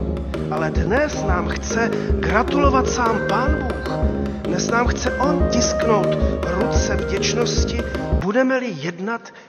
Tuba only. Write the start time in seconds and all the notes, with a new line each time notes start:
Already playing: G#1
0.34 D#2
0.75 G#1
1.30 C#2
1.71 G#1
2.11 C#2
2.66 G#1
3.07 D#2
3.47 G#1
4.03 C#2
4.44 G#1
4.84 C#2
5.40 G#1
5.82 D#2
6.22 G#1
6.76 G#1
7.16 D#2
7.58 G#1
8.11 G#1